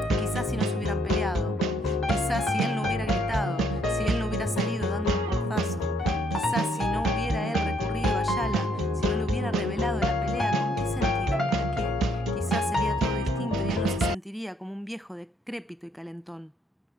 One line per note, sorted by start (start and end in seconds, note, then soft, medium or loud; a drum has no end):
0.00 2.05 D#3 medium
0.00 1.30 D#5 medium
0.10 0.40 G#1 loud
0.10 0.81 G#2 medium
0.10 2.07 G#3 medium
0.10 2.07 C4 medium
0.10 2.07 F#4 medium
0.10 0.26 F#4 loud
0.10 0.26 G#4 loud
0.10 0.26 C5 loud
0.10 kick loud
0.10 snare loud
0.10 closed hi-hat medium
0.34 0.51 F#4 medium
0.34 0.51 G#4 medium
0.34 0.52 C5 medium
0.34 closed hi-hat medium
0.34 muted conga soft
0.34 high conga medium
0.47 0.57 C2 loud
0.58 0.80 G#2 loud
0.58 0.76 F#4 medium
0.58 0.76 G#4 medium
0.58 0.76 C5 medium
0.58 snare loud
0.58 closed hi-hat medium
0.58 muted conga soft
0.58 high conga medium
0.83 1.04 D#2 loud
0.83 1.00 F#4 medium
0.83 1.01 G#4 medium
0.83 1.01 C5 loud
0.83 closed hi-hat medium
0.83 muted conga soft
0.83 high conga medium
0.83 low conga medium
0.96 low conga medium
1.08 1.30 D#2 medium
1.08 1.25 F#4 loud
1.08 1.25 G#4 loud
1.08 1.26 C5 loud
1.08 kick medium
1.08 snare loud
1.08 closed hi-hat loud
1.08 muted conga soft
1.34 1.59 G#2 medium
1.34 1.51 F#4 medium
1.34 1.51 G#4 medium
1.34 1.51 C5 medium
1.34 kick medium
1.34 closed hi-hat medium
1.34 muted conga soft
1.34 high conga soft
1.47 high conga medium
1.59 1.79 D#2 medium
1.59 1.75 F#4 medium
1.59 1.75 G#4 medium
1.59 1.75 C5 loud
1.59 snare loud
1.59 closed hi-hat medium
1.71 high conga medium
1.84 2.04 D2 loud
1.84 2.00 F#4 medium
1.84 2.00 G#4 medium
1.84 2.00 C5 loud
1.84 snare soft
1.84 closed hi-hat medium
1.84 muted conga soft
1.84 low conga medium
2.03 2.09 G5 medium
2.07 2.39 C#2 loud
2.07 2.79 C#3 medium
2.07 6.02 F3 medium
2.07 3.80 A#3 medium
2.07 8.00 C#4 medium
2.07 2.25 F4 loud
2.07 6.02 G#4 medium
2.07 2.25 A#4 medium
2.07 2.25 C#5 loud
2.07 2.41 F5 loud
2.07 kick loud
2.07 snare loud
2.07 closed hi-hat loud
2.33 2.49 F4 medium
2.33 2.50 A#4 medium
2.33 2.50 C#5 medium
2.33 closed hi-hat medium
2.33 muted conga soft
2.33 high conga medium
2.39 2.46 G#5 medium
2.47 2.57 G#2 medium
2.47 2.81 G5 loud
2.57 2.86 C#3 loud
2.57 2.74 F4 medium
2.57 2.74 A#4 medium
2.57 2.74 C#5 medium
2.57 snare loud
2.57 closed hi-hat medium
2.57 muted conga soft
2.57 high conga medium
2.82 3.04 G#1 loud
2.82 2.99 F4 medium
2.82 2.99 A#4 medium
2.82 2.99 C#5 medium
2.82 2.90 G5 loud
2.82 closed hi-hat medium
2.82 high conga medium
2.82 low conga medium
2.96 low conga medium
3.07 3.29 G#1 medium
3.07 3.24 F4 loud
3.07 3.24 A#4 medium
3.07 3.24 C#5 loud
3.07 3.79 F5 medium
3.07 kick medium
3.07 snare loud
3.07 closed hi-hat loud
3.07 muted conga soft
3.32 3.53 C#3 loud
3.32 3.49 F4 medium
3.32 3.49 A#4 medium
3.32 3.49 C#5 medium
3.32 kick medium
3.32 closed hi-hat medium
3.32 muted conga soft
3.32 high conga soft
3.46 high conga medium
3.57 3.78 C#2 medium
3.57 3.74 F4 medium
3.57 3.74 A#4 medium
3.57 3.74 C#5 medium
3.57 snare loud
3.57 closed hi-hat medium
3.70 high conga medium
3.82 4.03 A#1 loud
3.82 4.54 A#2 medium
3.82 8.01 A#3 medium
3.82 4.22 G#4 medium
3.82 4.23 A#4 medium
3.82 4.23 C#5 medium
3.82 5.28 D#5 medium
3.82 snare soft
3.82 closed hi-hat medium
3.82 muted conga soft
3.82 low conga medium
4.08 4.38 A#1 loud
4.08 kick loud
4.08 snare loud
4.08 closed hi-hat medium
4.31 4.48 G#4 medium
4.31 4.48 A#4 medium
4.31 4.48 C#5 medium
4.31 closed hi-hat medium
4.31 muted conga soft
4.31 high conga medium
4.45 4.55 G#2 medium
4.56 4.77 A#2 loud
4.56 4.72 G#4 medium
4.56 4.73 A#4 medium
4.56 4.73 C#5 loud
4.56 snare loud
4.56 closed hi-hat medium
4.56 muted conga soft
4.56 high conga medium
4.81 5.01 F2 medium
4.81 4.98 G#4 medium
4.81 4.98 A#4 medium
4.81 4.98 C#5 loud
4.81 closed hi-hat medium
4.81 high conga medium
4.81 low conga medium
4.94 low conga medium
5.05 5.27 F2 medium
5.05 5.43 F3 loud
5.05 5.43 C#4 medium
5.05 5.22 G#4 loud
5.05 5.43 G#4 loud
5.05 5.22 A#4 loud
5.05 5.22 C#5 loud
5.05 kick medium
5.05 snare loud
5.05 closed hi-hat loud
5.30 5.52 A#2 medium
5.30 5.47 G#4 medium
5.30 5.47 A#4 medium
5.30 5.47 C#5 medium
5.30 kick medium
5.30 closed hi-hat medium
5.30 high conga soft
5.45 high conga medium
5.55 5.77 F2 medium
5.55 5.72 G#4 medium
5.55 5.72 A#4 medium
5.55 5.72 C#5 loud
5.55 snare loud
5.55 closed hi-hat medium
5.69 high conga medium
5.80 6.01 E2 medium
5.80 5.96 G#4 medium
5.80 5.96 A#4 medium
5.80 5.97 C#5 loud
5.80 closed hi-hat medium
5.80 muted conga soft
5.80 low conga medium
5.99 6.06 F#5 medium
6.05 6.36 D#2 loud
6.05 6.76 D#3 medium
6.05 9.99 D#3 medium
6.05 6.21 D#4 loud
6.05 6.21 G4 medium
6.05 8.02 G4 medium
6.05 6.22 C#5 loud
6.05 6.35 G5 medium
6.05 kick loud
6.05 snare loud
6.05 closed hi-hat loud
6.30 6.46 D#4 medium
6.30 6.47 G4 medium
6.30 6.47 C#5 medium
6.30 closed hi-hat medium
6.30 muted conga soft
6.30 high conga medium
6.35 6.43 A5 medium
6.43 6.53 A#2 medium
6.43 6.82 A#5 loud
6.55 6.76 D#3 loud
6.55 6.71 D#4 medium
6.55 6.72 G4 medium
6.55 6.72 C#5 medium
6.55 snare loud
6.55 closed hi-hat medium
6.55 muted conga soft
6.55 high conga medium
6.80 7.01 A#1 medium
6.80 6.96 D#4 medium
6.80 6.97 G4 medium
6.80 6.96 D#5 medium
6.80 7.04 G#5 medium
6.80 closed hi-hat medium
6.80 muted conga soft
6.80 high conga medium
6.80 low conga medium
6.92 low conga medium
7.05 7.25 A#1 loud
7.05 7.21 D#4 loud
7.05 7.21 G4 medium
7.05 7.21 C#5 loud
7.05 7.53 G5 medium
7.05 kick medium
7.05 snare loud
7.05 closed hi-hat loud
7.30 7.50 D#3 loud
7.30 7.46 D#4 medium
7.30 7.47 G4 medium
7.30 7.47 C#5 medium
7.30 kick medium
7.30 closed hi-hat medium
7.30 muted conga soft
7.30 high conga soft
7.43 high conga medium
7.54 7.75 D#2 medium
7.54 7.71 D#4 medium
7.54 7.71 G4 medium
7.54 7.71 C#5 medium
7.54 8.01 G5 medium
7.54 snare loud
7.54 closed hi-hat medium
7.54 muted conga soft
7.65 high conga medium
7.79 8.00 A1 medium
7.79 7.95 D#4 medium
7.79 7.95 G4 medium
7.79 7.95 C#5 medium
7.79 snare soft
7.79 closed hi-hat medium
7.79 muted conga soft
7.79 low conga medium
8.03 8.34 G#1 loud
8.03 8.75 G#2 medium
8.03 10.02 G#3 medium
8.03 10.02 C4 medium
8.03 8.20 F#4 loud
8.03 10.02 F#4 medium
8.03 8.20 G#4 medium
8.03 8.20 C5 loud
8.03 8.30 G#5 medium
8.03 kick loud
8.03 snare loud
8.03 closed hi-hat loud
8.28 8.45 F#4 medium
8.28 8.45 G#4 medium
8.28 8.45 C5 medium
8.28 8.75 C6 loud
8.28 closed hi-hat medium
8.28 muted conga soft
8.28 high conga medium
8.41 8.52 C2 medium
8.53 8.74 G#2 loud
8.53 8.69 F#4 medium
8.53 8.70 G#4 medium
8.53 8.70 C5 medium
8.53 snare loud
8.53 closed hi-hat medium
8.53 muted conga soft
8.53 high conga medium
8.78 8.99 D#2 loud
8.78 8.94 F#4 medium
8.78 8.95 G#4 medium
8.78 8.95 C5 medium
8.78 closed hi-hat medium
8.78 high conga medium
8.78 low conga medium
8.90 low conga medium
9.03 9.24 D#2 loud
9.03 9.19 F#4 loud
9.03 9.20 G#4 loud
9.03 9.19 C5 loud
9.03 kick medium
9.03 snare loud
9.03 closed hi-hat medium
9.28 9.53 G#2 loud
9.28 9.44 F#4 medium
9.28 9.44 G#4 medium
9.28 9.45 C5 medium
9.28 kick medium
9.28 closed hi-hat medium
9.28 high conga soft
9.41 high conga medium
9.52 9.73 D#2 medium
9.52 9.69 F#4 medium
9.52 9.69 G#4 medium
9.52 9.69 C5 medium
9.52 snare loud
9.52 closed hi-hat medium
9.65 high conga medium
9.77 9.98 D2 medium
9.77 9.94 F#4 medium
9.77 9.94 G#4 medium
9.77 9.94 C5 loud
9.77 snare soft
9.77 closed hi-hat medium
9.77 muted conga soft
9.77 low conga medium
10.02 10.33 C#2 loud
10.02 10.74 C#3 medium
10.02 12.99 F3 medium
10.02 11.74 A#3 medium
10.02 12.99 C#4 medium
10.02 10.19 F4 loud
10.02 12.99 G#4 medium
10.02 10.19 A#4 medium
10.02 10.19 C#5 loud
10.02 10.37 F5 loud
10.02 kick loud
10.02 snare loud
10.02 closed hi-hat medium
10.26 10.43 F4 medium
10.26 10.43 A#4 medium
10.26 10.44 C#5 medium
10.26 closed hi-hat medium
10.26 high conga medium
10.40 10.50 G#2 loud
10.40 11.04 G#5 loud
10.52 10.72 C#3 loud
10.52 10.68 F4 medium
10.52 10.68 A#4 medium
10.52 10.69 C#5 medium
10.52 snare loud
10.52 closed hi-hat medium
10.52 muted conga soft
10.52 high conga medium
10.75 10.97 G#1 loud
10.75 10.92 F4 medium
10.75 10.93 A#4 medium
10.75 10.93 C#5 medium
10.75 closed hi-hat medium
10.75 muted conga soft
10.75 high conga medium
10.75 low conga medium
10.89 low conga medium
11.00 11.22 G#1 loud
11.00 11.17 F4 loud
11.00 11.18 A#4 loud
11.00 11.18 C#5 loud
11.00 11.34 G5 medium
11.00 kick medium
11.00 snare loud
11.00 closed hi-hat medium
11.00 muted conga soft
11.27 11.47 C#3 loud
11.27 11.43 F4 medium
11.27 11.43 A#4 medium
11.27 11.43 C#5 medium
11.27 kick medium
11.27 closed hi-hat medium
11.27 high conga soft
11.32 11.39 E5 medium
11.39 11.75 F5 loud
11.39 high conga medium
11.52 11.72 C#2 medium
11.52 11.68 F4 medium
11.52 11.68 A#4 medium
11.52 11.68 C#5 medium
11.52 snare loud
11.52 closed hi-hat medium
11.63 high conga medium
11.76 11.97 A#1 loud
11.76 12.48 A#2 medium
11.76 13.98 A#3 medium
11.76 12.17 G#4 medium
11.76 12.17 A#4 medium
11.76 11.83 C5 medium
11.76 12.23 F5 medium
11.76 closed hi-hat medium
11.76 muted conga soft
11.76 low conga medium
11.84 12.20 C#5 medium
12.01 12.32 A#1 loud
12.01 kick loud
12.01 snare loud
12.01 closed hi-hat loud
12.01 muted conga soft
12.26 12.43 G#4 medium
12.26 12.43 A#4 medium
12.26 12.43 C#5 medium
12.26 closed hi-hat medium
12.26 high conga medium
12.39 12.69 F2 medium
12.51 12.68 G#4 medium
12.51 12.68 A#4 medium
12.51 12.68 C#5 medium
12.51 12.75 G#5 medium
12.51 snare loud
12.51 closed hi-hat medium
12.51 muted conga soft
12.51 high conga medium
12.74 12.96 C#2 loud
12.74 12.93 G#4 medium
12.74 12.93 A#4 medium
12.74 12.93 C#5 medium
12.74 13.71 A#5 loud
12.74 closed hi-hat medium
12.74 muted conga soft
12.74 high conga medium
12.74 low conga medium
12.88 low conga medium
13.01 13.21 C2 loud
13.01 13.73 C3 medium
13.01 13.37 E3 medium
13.01 14.00 E3 medium
13.01 13.37 C4 loud
13.01 14.00 C4 medium
13.01 13.17 E4 loud
13.01 13.37 G4 loud
13.01 14.00 G4 medium
13.01 13.18 A#4 medium
13.01 13.18 C5 loud
13.01 kick medium
13.01 snare loud
13.01 closed hi-hat medium
13.26 13.46 C3 medium
13.26 13.42 E4 medium
13.26 13.42 A#4 medium
13.26 13.43 C5 medium
13.26 kick medium
13.26 closed hi-hat medium
13.26 muted conga soft
13.26 high conga soft
13.38 high conga medium
13.50 13.71 G1 medium
13.50 13.67 E4 medium
13.50 13.67 A#4 medium
13.50 13.67 D5 medium
13.50 snare medium
13.50 muted conga soft
13.64 high conga medium
13.69 snare medium
13.76 13.96 F#1 medium
13.76 13.92 E4 medium
13.76 13.92 A#4 medium
13.76 13.92 C5 loud
13.76 low conga medium
13.85 snare loud
14.00 14.15 F1 loud
14.00 14.15 D#3 medium
14.00 14.15 A3 medium
14.00 14.15 C4 medium
14.00 14.15 F4 medium
14.00 14.15 F4 loud
14.00 14.15 A4 medium
14.00 14.15 C5 medium
14.00 14.15 D#5 loud
14.00 14.15 F5 medium
14.00 kick loud
14.00 snare loud
14.00 crash loud